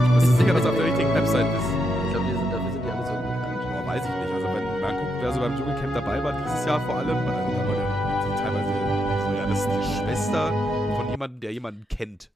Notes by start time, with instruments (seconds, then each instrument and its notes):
Already playing: double bass section B1, cello section B2, trombone section B2 D4, harp B2 F#3 D4 B4 D5 D6, viola section B3, violin section D5 D6
0.07 harp B3
0.18 harp F#3
0.28 harp B3
0.36 double bass section A1, harp A2, cello section A2, trombone section E3 C#4, viola section C#4, trumpet E4, clarinet A4, violin section E5 C#6
0.48 harp E3
0.58 harp C#4
0.68 harp E4
0.78 harp C#5
0.89 harp E4
0.97 trumpet E4, clarinet G4, harp E5
1.08 harp C#6
1.18 harp E5
1.29 harp C#6
1.40 harp E5
1.49 harp C#6
1.58 double bass section F#1, harp F#2, cello section F#2, trombone section E3 A#3, trumpet C#4, clarinet F#4, violin section A#5
1.69 harp C#3
1.80 harp A#3
1.90 harp E4
2.00 harp C#5
2.11 harp A#4
2.21 harp E5
2.31 harp C#6
2.41 harp E5
2.51 harp C#6
2.62 harp B2 E5
2.70 harp B3 C#6
2.74 harp F#4
2.78 trombone section F#3, harp D#5, flute F#5
2.83 double bass section B1, cello section B2, trombone section D#3, french horn section B3 B4, viola section D#4, clarinet D#4, violin section B4 F#5, oboe B4
3.03 double bass section B1, cello section B2, viola section D#4, violin section B4 F#5
3.23 double bass section B1, cello section B2, viola section D#4, violin section B4 F#5
3.43 double bass section B1, cello section B2, viola section D#4, violin section B4 F#5
3.63 double bass section B1, cello section B2, viola section D#4, violin section B4 F#5
3.83 double bass section B1, harp F#2, cello section B2, viola section D#4, violin section B4 F#5
3.90 harp A#3
3.95 harp F#4
3.99 double bass section F#1, french horn section C#4, viola section C#4, harp C#5
4.04 cello section F#2, trombone section C#3, clarinet C#4, french horn section A#4, violin section A#4 F#5, oboe A#4
4.23 double bass section F#1, cello section F#2, viola section C#4, violin section A#4 F#5
4.43 double bass section F#1, cello section F#2, viola section C#4, violin section A#4 F#5
4.63 double bass section F#1, cello section F#2, viola section C#4, violin section A#4 F#5
4.84 double bass section F#1, cello section F#2, viola section C#4, violin section A#4 F#5
5.04 double bass section F#1, cello section F#2, harp C#3, viola section C#4, violin section A#4 F#5
5.11 harp G#3
5.16 harp F4
5.20 double bass section C#2, french horn section G#4, harp C#5
5.24 cello section C#3, viola section C#4, violin section G#4 F5, oboe G#4, flute F5
5.44 double bass section C#2, cello section C#3, viola section C#4, violin section G#4 F5
5.64 double bass section C#2, cello section C#3, viola section C#4, violin section G#4 F5
5.83 double bass section C#2, cello section C#3, trombone section F3, viola section C#4, violin section G#4 F5
6.05 double bass section C#2, cello section C#3, viola section C#4, violin section G#4 F5
6.25 double bass section C#2, harp B2, cello section C#3, viola section C#4, violin section G#4 F5
6.32 harp B3
6.37 harp F#4
6.41 double bass section B1, trombone section F#3, french horn section B3, clarinet D#4, harp D#5, violin section F#5
6.45 cello section B2, trombone section D#3, viola section D#4, french horn section B4, violin section B4, oboe B4, flute F#5
6.65 double bass section B1, cello section B2, viola section D#4, violin section B4 F#5
6.85 double bass section B1, cello section B2, viola section D#4, violin section B4 F#5
7.06 double bass section B1, cello section B2, viola section D#4, violin section B4 F#5
7.25 double bass section B1, cello section B2, viola section D#4, violin section B4 F#5
7.45 double bass section B1, harp G2, cello section B2, viola section D#4, violin section B4 F#5
7.52 harp B3
7.57 harp G4
7.62 double bass section G1, cello section G2, viola section D4, harp D5
7.66 trombone section D3 G3, clarinet D4, violin section B4 G5, flute G5
7.85 double bass section G1, cello section G2, viola section D4, violin section B4 G5
8.05 double bass section G1, cello section G2, viola section D4, violin section B4 G5
8.25 double bass section G1, cello section G2, viola section D4, violin section B4 G5
8.45 double bass section G1, cello section G2, viola section D4, violin section B4 G5
8.65 double bass section G1, cello section G2, viola section D4, violin section B4 G5
8.86 double bass section G1, cello section G2, viola section D4, violin section B4 G5
9.06 double bass section G1, cello section G2, viola section D4, violin section B4 G5
9.25 double bass section G1, cello section G2, viola section D4, violin section B4 G5
9.45 double bass section G1, cello section G2, viola section D4, violin section B4 G5
9.66 double bass section G1, cello section G2, viola section D4, violin section B4 G5
9.86 double bass section G1, cello section G2, harp G#2, viola section D4, violin section B4 G5
9.93 harp B3
9.98 harp D#4
10.02 trombone section D#3, clarinet D#4, harp B4
10.06 double bass section G#1, cello section G#2, trombone section G#3, viola section B3, french horn section G#4, violin section B4 D#5, flute G#5
10.26 double bass section G#1, cello section G#2, viola section B3, violin section B4 D#5
10.47 double bass section G#1, cello section G#2, viola section B3, violin section B4 D#5
10.67 double bass section G#1, cello section G#2, viola section B3, violin section B4 D#5
10.87 double bass section G#1, cello section G#2, viola section B3, violin section B4 D#5
11.08 double bass section G#1, harp G2, cello section G#2, viola section B3, violin section B4 D#5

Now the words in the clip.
Bist du sicher, dass du auf der Ich richtigen Website bist? Ich glaube, dafür sind die alle so unbekannt. Boah, weiß ich nicht. Also wenn man guckt, wer so beim Dschungelcamp dabei war, dieses Jahr vor allem, also da waren ja die teilweise so, ja, das ist die Schwester von jemandem, der jemanden kennt.